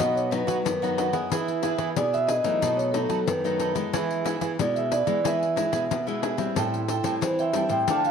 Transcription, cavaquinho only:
0.00 0.30 F#4 medium
0.00 0.31 B4 medium
0.00 0.32 D#5 medium
0.00 0.32 F#5 medium
0.31 0.46 F#4 soft
0.31 0.46 B4 soft
0.31 0.46 D#5 soft
0.31 0.47 F#5 soft
0.47 0.57 F#4 medium
0.47 0.57 B4 medium
0.47 0.57 D#5 medium
0.47 0.58 F#5 medium
0.83 0.97 B4 soft
0.83 0.98 D#5 soft
0.83 0.97 F#5 soft
0.98 1.13 F#4 medium
0.98 1.14 B4 medium
0.98 1.13 D#5 medium
0.98 1.12 F#5 medium
1.14 1.30 B4 soft
1.14 1.30 D#5 soft
1.14 1.29 F#5 soft
1.31 1.62 E4 medium
1.31 1.62 G#4 medium
1.31 1.63 B4 medium
1.31 1.63 E5 medium
1.63 1.78 E4 medium
1.63 1.78 G#4 medium
1.63 1.78 B4 medium
1.63 1.79 E5 medium
1.79 1.89 E4 medium
1.79 1.89 G#4 medium
1.79 1.89 B4 medium
1.79 1.89 E5 medium
2.14 2.27 G#4 soft
2.14 2.28 B4 soft
2.14 2.29 E5 soft
2.28 2.44 E4 soft
2.28 2.44 G#4 soft
2.28 2.44 B4 soft
2.28 2.43 E5 soft
2.44 2.61 G#4 soft
2.44 2.61 B4 soft
2.44 2.60 E5 soft
2.61 2.92 D#4 medium
2.61 2.93 A4 medium
2.61 2.93 B4 medium
2.61 2.94 D#5 medium
2.94 3.08 D#4 soft
2.94 3.08 A4 soft
2.94 3.09 B4 soft
2.94 3.08 D#5 medium
3.09 3.19 D#4 medium
3.09 3.19 A4 medium
3.09 3.20 B4 medium
3.09 3.20 D#5 medium
3.45 3.59 A4 soft
3.45 3.60 B4 soft
3.45 3.60 D#5 soft
3.60 3.75 D#4 medium
3.60 3.75 A4 medium
3.60 3.75 B4 medium
3.60 3.74 D#5 medium
3.75 3.92 A4 soft
3.75 3.92 B4 soft
3.75 3.91 D#5 soft
3.94 4.24 E4 medium
3.94 4.24 G#4 medium
3.94 4.25 B4 medium
3.94 4.26 E5 medium
4.25 4.40 E4 medium
4.25 4.40 G#4 medium
4.25 4.41 B4 medium
4.25 4.41 E5 medium
4.41 4.51 E4 medium
4.41 4.51 G#4 medium
4.41 4.52 B4 medium
4.41 4.52 E5 medium
4.76 4.91 G#4 soft
4.76 4.91 B4 soft
4.76 4.91 E5 soft
4.91 5.07 E4 soft
4.91 5.07 G#4 soft
4.91 5.06 B4 soft
4.91 5.05 E5 medium
5.06 5.23 G#4 soft
5.06 5.23 B4 soft
5.06 5.23 E5 soft
5.24 5.55 E4 medium
5.24 5.56 G#4 medium
5.24 5.56 B4 medium
5.24 5.56 E5 medium
5.56 5.71 E4 soft
5.56 5.71 G#4 soft
5.56 5.72 B4 soft
5.56 5.72 E5 soft
5.72 5.82 E4 medium
5.72 5.82 G#4 medium
5.72 5.83 B4 medium
5.72 5.83 E5 medium
6.07 6.21 G#4 soft
6.07 6.22 B4 soft
6.07 6.22 E5 soft
6.22 6.38 E4 medium
6.22 6.38 G#4 medium
6.22 6.38 B4 medium
6.22 6.37 E5 medium
6.38 6.55 G#4 soft
6.38 6.55 B4 soft
6.38 6.54 E5 soft
6.57 6.87 A4 medium
6.57 6.88 C5 medium
6.57 6.88 E5 medium
6.57 6.89 G5 medium
6.89 7.03 A4 medium
6.89 7.03 C5 medium
6.89 7.04 E5 medium
6.89 7.04 G5 medium
7.05 7.14 A4 medium
7.05 7.14 C5 medium
7.05 7.14 E5 medium
7.05 7.14 G5 medium
7.40 7.54 C5 soft
7.40 7.55 E5 soft
7.40 7.54 G5 soft
7.55 7.70 A4 soft
7.55 7.70 C5 soft
7.55 7.71 E5 medium
7.55 7.70 G5 medium
7.71 7.87 C5 soft
7.71 7.87 E5 soft
7.71 7.86 G5 soft
7.90 8.10 D4 medium
7.90 8.10 A4 medium
7.90 8.10 D5 medium
7.90 8.10 F5 medium

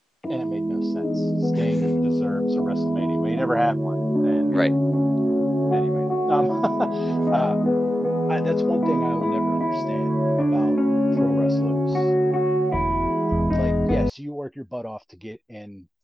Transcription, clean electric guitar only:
0.25 1.03 E4 medium
1.04 1.42 D#4 medium
1.42 1.80 B3 medium
1.82 2.59 B3 medium
2.59 2.97 E4 medium
2.98 3.36 E4 medium
3.37 4.15 E4 medium
4.15 4.53 D4 medium
4.54 4.92 C#4 medium
4.93 5.71 C#4 medium
5.71 6.09 F#4 medium
6.10 6.49 F#4 medium
6.49 7.27 E4 medium
7.27 7.66 D#4 medium
7.66 8.04 B3 medium
8.05 8.83 B3 medium
8.83 9.20 E4 medium
9.21 9.60 E4 medium
9.61 10.38 E4 medium
10.39 10.77 D4 medium
10.78 11.16 C#4 medium
11.17 11.95 C#4 medium
11.95 12.32 F#4 medium
12.34 12.72 F#4 medium
12.72 13.50 E4 medium
13.50 13.89 D#4 medium
13.89 14.10 B3 medium

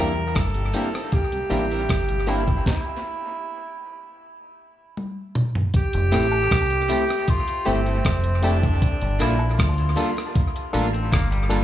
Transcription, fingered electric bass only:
0.00 0.34 E2 medium
0.36 0.72 G1 medium
1.51 1.90 A1 medium
1.90 2.63 G1 medium
5.95 6.12 F1 loud
6.14 6.49 A1 medium
6.52 6.87 C2 medium
7.68 8.03 G1 medium
8.06 8.78 F1 medium
9.02 9.19 G1 medium
9.21 9.56 A#1 medium
9.59 9.95 D2 loud
10.75 11.10 A1 loud
11.13 11.64 G1 medium

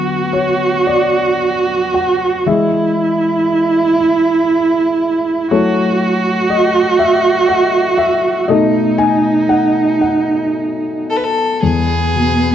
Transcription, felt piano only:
0.00 2.43 D3 soft
0.00 2.43 F#3 soft
0.00 2.43 B3 soft
0.00 0.85 F#4 soft
0.00 0.38 B4 medium
0.33 0.46 C#5 medium
0.87 1.98 D5 medium
1.94 2.43 F#5 medium
2.46 3.97 E3 soft
2.46 3.97 G#3 soft
2.46 3.97 G#4 medium
2.46 3.97 D#5 medium
2.46 3.97 E5 medium
5.51 6.96 F#3 medium
5.51 6.96 A3 soft
5.51 6.97 E4 medium
5.51 6.97 A4 medium
5.51 6.46 C#5 medium
6.50 7.02 D#5 medium
6.99 7.51 E5 medium
7.48 8.01 F#5 medium
7.98 8.51 E5 medium
8.48 9.17 B2 medium
8.48 9.17 A3 medium
8.48 9.17 D#4 medium
8.48 10.00 A4 medium
8.48 9.01 D#5 medium
8.98 9.10 G#5 loud
9.49 10.00 F#5 medium
10.01 11.18 F#5 medium
11.63 12.54 E2 medium
12.15 12.54 B2 soft

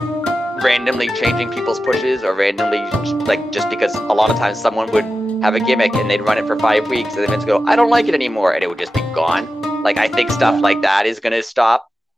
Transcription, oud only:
0.00 0.26 D#4 loud
0.26 0.61 F4 medium
0.61 1.08 G4 loud
1.09 1.24 A4 loud
1.25 1.56 F4 loud
1.57 1.92 G4 medium
1.93 2.58 A4 loud
2.58 2.91 F4 loud
2.91 3.19 D4 medium
3.20 3.25 D4 medium
3.25 3.58 D#4 loud
3.59 3.93 F4 loud
3.94 4.21 D4 medium
4.22 4.28 C4 medium
4.26 4.86 A#3 medium
4.87 4.93 A#3 medium
4.93 5.57 A3 medium
5.60 5.95 A#3 medium
5.93 6.25 C4 medium
6.27 6.59 D4 medium
6.59 6.68 D#4 medium
6.69 6.75 D#4 medium
6.77 6.84 D#4 medium
6.85 6.88 D#4 medium
6.89 6.98 D#4 medium
7.00 7.03 D#4 medium
7.05 7.12 D#4 medium
7.13 7.22 D#4 medium
7.26 8.57 D4 medium
8.94 9.27 C4 medium
9.28 9.63 D4 medium
9.63 10.10 D#4 medium
10.13 10.29 F4 medium
10.30 10.64 D4 medium
10.64 10.86 D#4 medium

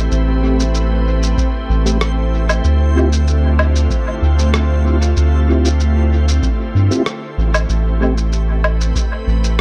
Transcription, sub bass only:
0.11 1.35 A1 loud
1.69 2.61 A1 medium
2.64 3.88 D2 loud
4.22 5.14 D2 medium
5.17 6.40 D2 loud
6.75 6.89 G2 medium
7.38 7.66 A1 loud
7.69 8.93 A1 loud
9.27 9.61 A1 medium

